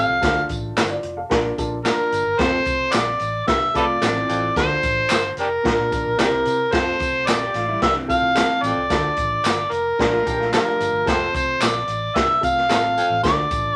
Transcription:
Already playing: F2 F5
0.09 C2
0.21 D2 A3 D4 F4 A4, kick, snare, closed hi-hat, tambourine
0.49 A1, kick, closed hi-hat, tambourine
0.76 G1 E4 C5, snare, clap, closed hi-hat, tambourine
0.90 F4 D5
1.03 F1, closed hi-hat
1.17 A4 F5
1.30 A#1 A#3 D4 F4 A#4, kick, snare, closed hi-hat
1.57 A#1 A#3 D4 F4 A4, kick, closed hi-hat, tambourine
1.84 A#3 D4 F4 A#4, snare, clap, closed hi-hat, tambourine
2.12 G1, closed hi-hat, tambourine
2.26 G1
2.38 F1 F2 A3 C4 F4 A4 C5, kick, snare, closed hi-hat, tambourine
2.65 C2, kick, closed hi-hat, tambourine
2.92 A#1 D5, snare, clap, closed hi-hat, tambourine
3.19 A1, closed hi-hat, tambourine
3.47 C2 G2 E5, kick, snare, closed hi-hat, tambourine
3.74 C2 A3 C4 F4 A4 B4 D5, kick, closed hi-hat, tambourine
4.01 A1 F3 A3 C4 D4 F4 A4, snare, clap, closed hi-hat, tambourine
4.15 E3 C4
4.29 A1 F2, closed hi-hat, tambourine
4.56 D2 A3 D4 F4 A4 C5, kick, snare, closed hi-hat, tambourine
4.83 A1, kick, closed hi-hat, tambourine
5.10 G1, snare, clap, closed hi-hat, tambourine
5.37 F1 D4 G4 A#4, closed hi-hat, tambourine
5.63 A#1 A#3 D4 F4 A#4, kick, snare, closed hi-hat
5.78 A#2
5.91 A#1 A#3 D4 F4 A#4, kick, closed hi-hat, tambourine
6.06 A#1
6.17 C2 C4 D4 E4 G4 A#4 C5, snare, clap, closed hi-hat, tambourine
6.32 C2
6.45 C3, closed hi-hat, tambourine
6.72 F1 F2 A3 C4 F4 A4 C5, kick, snare, crash, tambourine
6.99 C2, kick, closed hi-hat, tambourine
7.27 A#1 C4 A4 D5, snare, clap, closed hi-hat, tambourine
7.42 G4
7.54 A1 A3 F4, closed hi-hat
7.69 G3 E4
7.82 C2 G2 F3 D4 E5, kick, snare, closed hi-hat
7.96 E3 C4
8.08 A3 C4 F4 A4 F5, kick, closed hi-hat, tambourine
8.22 C2
8.35 A3 C4 A4 F5, snare, clap, closed hi-hat, tambourine
8.63 A1 F2 D5, closed hi-hat, tambourine
8.76 C2
8.90 D2 A3 D4 F4 A4, kick, snare, closed hi-hat, tambourine
9.16 A1, kick, closed hi-hat, tambourine
9.44 G1, snare, clap, closed hi-hat, tambourine
9.71 F1 A#4, closed hi-hat, tambourine
9.98 A#1 F3 A#3 D4 F4 A#4, kick, snare, closed hi-hat
10.13 A3 F4
10.25 A#1 A#3 D4 F4 G4 A4, kick, closed hi-hat, tambourine
10.40 A3 F4, snare
10.52 F3 D4 F4 G4 A#4, snare, clap, closed hi-hat, tambourine
10.80 G1, closed hi-hat, tambourine
10.93 G1
11.06 F1 F2 A3 C4 F4 A4 C5, kick, snare, closed hi-hat, tambourine
11.34 C2 C5, kick, closed hi-hat, tambourine
11.61 A#1 D5, snare, clap, closed hi-hat, tambourine
11.88 A1, closed hi-hat, tambourine
12.16 C2 G2 E5, kick, snare, closed hi-hat, tambourine
12.41 C2 A3 C4 F4 A4 F5, kick, closed hi-hat, tambourine
12.58 snare
12.69 A1 A3 C4 F4 A4, snare, clap, closed hi-hat, tambourine
12.97 F2, closed hi-hat, tambourine
13.10 A1
13.23 D2 A3 D4 F4 A4 D5, kick, snare, closed hi-hat, tambourine
13.51 A1, kick, closed hi-hat, tambourine

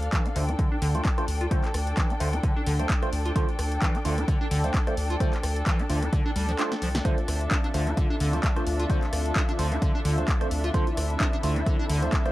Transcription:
Already playing: D4 A4 F5
0.03 closed hi-hat
0.13 E3, kick, clap, closed hi-hat
0.26 D4, closed hi-hat
0.36 D2 D3 A3 D4 F4 C5, open hi-hat
0.40 G5
0.49 F4, cross-stick, closed hi-hat
0.59 D3, kick, closed hi-hat
0.72 D4
0.82 D2 D3, open hi-hat
0.95 G3 A3 D4 F4 C5, closed hi-hat
1.05 kick, clap, closed hi-hat
1.18 A3 D4 F4 C5, cross-stick, closed hi-hat
1.28 D2, open hi-hat
1.41 F4, closed hi-hat
1.51 D3 A3 D4 F4 C5, kick, closed hi-hat
1.64 clap, closed hi-hat
1.74 D2, cross-stick, open hi-hat
1.87 closed hi-hat
1.97 E3, kick, clap, closed hi-hat
2.10 D4, closed hi-hat
2.20 D2 D3 A3 D4 F4 C5, open hi-hat
2.33 F4, cross-stick, closed hi-hat
2.43 D3, kick, closed hi-hat
2.56 D4
2.66 D2 D3, open hi-hat
2.79 G3 A3 D4 F4 C5, closed hi-hat
2.90 kick, clap, closed hi-hat
3.02 A3 D4 F4 C5, cross-stick, closed hi-hat
3.13 D2, open hi-hat
3.26 F4, closed hi-hat
3.36 D3 A3 D4 F4 C5, kick, closed hi-hat
3.49 closed hi-hat
3.59 D2, cross-stick, open hi-hat
3.72 closed hi-hat
3.82 E3, kick, clap, closed hi-hat
3.95 D4, closed hi-hat
4.05 D2 D3 A3 D4 F4 C5, open hi-hat
4.18 F4, cross-stick, closed hi-hat
4.28 D3, kick, closed hi-hat
4.41 D4
4.51 D2 D3, open hi-hat
4.64 G3 A3 D4 F4 C5, closed hi-hat
4.74 kick, clap, closed hi-hat
4.87 A3 D4 F4 C5, cross-stick, closed hi-hat
4.97 D2, open hi-hat
5.10 F4, closed hi-hat
5.20 D3 A3 D4 F4 C5, kick, closed hi-hat
5.33 clap, closed hi-hat
5.43 D2, cross-stick, open hi-hat
5.56 closed hi-hat
5.66 E3, kick, clap, closed hi-hat
5.79 D4, closed hi-hat
5.89 D2 D3 A3 D4 F4 C5, open hi-hat
6.02 F4, cross-stick, closed hi-hat
6.13 D3, kick, closed hi-hat
6.25 D4
6.36 D2 G3, open hi-hat
6.49 F3, closed hi-hat
6.59 A3 D4 F4 C5, clap, closed hi-hat
6.72 snare, closed hi-hat
6.82 C2 F3, open hi-hat
6.95 D3, snare, closed hi-hat
7.03 D3 A3 C4 D4 F4 C5 E5, kick, closed hi-hat
7.18 closed hi-hat
7.28 D2, cross-stick, open hi-hat
7.41 closed hi-hat
7.51 D4, kick, clap, closed hi-hat
7.64 D4, closed hi-hat
7.74 D2 D3 A3 D4 F4 C5, open hi-hat
7.87 F4, cross-stick, closed hi-hat
7.97 D3, kick, closed hi-hat
8.10 D4
8.20 D2 D3, open hi-hat
8.33 G3 A3 D4 F4 C5, closed hi-hat
8.43 kick, clap, closed hi-hat
8.56 A3 D4 F4 C5, cross-stick, closed hi-hat
8.67 D2, open hi-hat
8.79 F4, closed hi-hat
8.90 D3 A3 D4 F4 C5, kick, closed hi-hat
9.03 clap, closed hi-hat
9.13 D2, cross-stick, open hi-hat
9.26 closed hi-hat
9.36 D4, kick, clap, closed hi-hat
9.49 D4, closed hi-hat
9.59 D2 D3 A3 D4 F4 C5, open hi-hat
9.72 F4, cross-stick, closed hi-hat
9.82 D3, kick, closed hi-hat
9.95 D4
10.05 D2 D3, open hi-hat
10.18 G3 A3 D4 F4 C5, closed hi-hat
10.28 kick, clap, closed hi-hat
10.41 A3 D4 F4 C5, cross-stick, closed hi-hat
10.51 D2, open hi-hat
10.64 F4, closed hi-hat
10.74 D3 A3 D4 E4 F4 C5, kick, closed hi-hat
10.87 closed hi-hat
10.97 D2, cross-stick, open hi-hat
11.10 closed hi-hat
11.20 D4, kick, clap, closed hi-hat
11.33 D4, closed hi-hat
11.43 D2 D3 A3 D4 F4 C5, open hi-hat
11.56 F4, cross-stick, closed hi-hat
11.66 D3, kick, closed hi-hat
11.79 D4
11.90 D2 D3, open hi-hat
12.02 G3 A3 D4 F4 C5, closed hi-hat
12.13 kick, clap, closed hi-hat
12.26 A3 D4 F4 C5, cross-stick, closed hi-hat

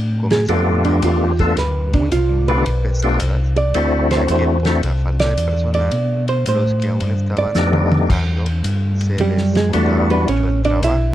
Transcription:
Already playing: A2
0.30 G#4, snare, ride
0.48 F2 A3 B3 D4 F4 G4 A4, ride
0.85 D4, ride
1.02 E2 F4, hi-hat pedal, ride
1.39 A3 B3 D4 F4 A4, kick, ride
1.57 D2 B4, snare, ride
1.93 D4, kick, ride
2.11 C2 F4, hi-hat pedal, ride
2.48 A3 B3 D4 F4 G4 B4, ride
2.66 B1, ride
3.02 A3 B3 D4 F4 G4, ride
3.20 C2, hi-hat pedal, ride
3.56 D5, ride
3.74 D2 A3 C4 D4 E4 F#4, ride
4.11 C5, snare, ride
4.28 E2 C5, hi-hat pedal, ride
4.65 A3 C4 D4 E4 F#4, snare, ride
4.83 C2, ride
5.19 D5, snare, ride
5.37 E2, hi-hat pedal, ride
5.74 D5, ride
5.91 B2, ride
6.28 C5, ride
6.46 A2 C5, hi-hat pedal, ride
6.82 ride
7.00 G2, ride
7.37 G2 D5, ride
7.55 F2 A3 B3 D4 D#4 G4, snare, hi-hat pedal
7.73 high tom
7.92 high tom
8.10 E2, kick, crash
8.46 ride
8.64 G2, hi-hat pedal, ride
9.01 ride
9.18 F#2 G3 G4, ride
9.37 snare
9.55 G#3 G#4, snare, ride
9.73 E2 G3 A3 B3 D4 E4 F#4 A4, hi-hat pedal, ride
10.10 B3 B4, ride
10.28 A1 C#4 C#5, ride
10.65 D4 D5, ride
10.82 B1 E4 E5, hi-hat pedal, ride

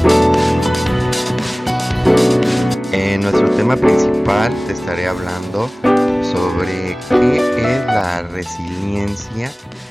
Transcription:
0.04 F#3 A3 B3 D4 A4
2.05 F#3 A3 B3 C#4 A4
2.14 D4
3.33 F#3 A3 B3 D4 A4
3.82 F#3 A3 C4 D4 A4
5.84 B3 D4 G4
7.11 B3 D4 F#4
7.38 D5
7.64 E5
7.88 F#5

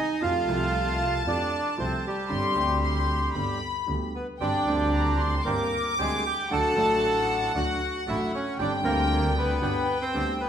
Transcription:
Already playing: D#4 D#5 G#5
0.20 F2 F3 A3 C4 F4 G4 F5 A5
0.47 C2 C3 F3 A3 C4 G4
1.26 F2 F3 A3 C4 D4 G4 D5
1.77 C2 C3 F3 A3 C4 G4 C5
2.07 G3 G4
2.29 G1 G2 D3 G3 C4 G4 C6
2.54 D2 D3 G3 C4 G4
2.81 C6
3.33 G1 G2 D3 G3 B3 G4 B5
3.87 D2 D3 G3 B3 G4
4.15 B3 B4
4.39 G1 G2 D3 G3 C4 D4 G4 D5 G5
4.66 D2 D3 G3 C4 D4 G4
4.93 A#5
5.19 C6
5.37 C5
5.45 G1 G2 D3 G3 A#3 C4 D4 G4 A#4 D6
5.98 D2 D3 G3 G#3 C4 D4 G4 G#4
6.26 G4 G5
6.50 D2 D3 F#3 A3 D4 F#4 A4 F#5 A5
6.75 A1 A2 D3 F#3 A3 D4 F#4
7.54 D2 D3 F#3 A3 D4 F#4 F#5
8.06 A1 A2 D3 F#3 A3 D4 E4 F#4 E5
8.34 C#4 C#5
8.58 G1 G2 D3 G3 C4 D4 G4 D5 G5
8.82 D2 D3 G3 A#3 C4 D4 G4 A#4
9.38 B3 B4
9.61 G1 G2 D3 G3 B3 D4 G4 G5
10.01 C4 C5
10.14 D2 D3 G3 B3 D4 G4
10.40 B3 B4

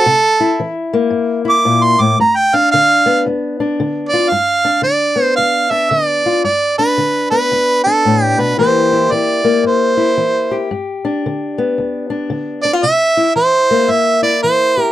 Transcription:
Already playing: A4
0.06 C3
0.40 E4
0.60 E3
0.93 A#3
1.10 G2
1.45 E4
1.50 D6
1.65 A#2
1.84 C6
2.00 A2 D6
2.20 G2 A#5
2.36 G5
2.54 D4 F5
2.72 D3 F5
3.06 B3
3.26 D2
3.60 D4
3.80 D3
4.09 D5
4.14 F4
4.29 G2 F5
4.65 D4
4.82 D3 D5
5.16 B3
5.36 D2 F5
5.71 D4 E5
5.91 D3 D5
6.26 F4
6.44 G2 D5
6.78 D4 B4
6.98 D3
7.31 B3 B4
7.52 D2
7.84 D4 A4
8.05 A2
8.24 G4
8.38 B2 B4
8.58 C3 E3 A#3 E4 G4 C5
8.92 E4
9.12 E3 D5
9.44 A#3
9.63 G2 C5
9.97 E4
10.17 E3
10.51 G4
10.71 G2
11.05 D4
11.26 D3
11.58 B3
11.78 D2
12.10 D4
12.30 D3
12.62 D4 D5
12.73 F4
12.83 C3 E5
13.17 E4
13.36 E3 C5
13.71 A#3
13.88 G2 E5
14.22 E4 D5
14.43 E3 C5
14.77 G4

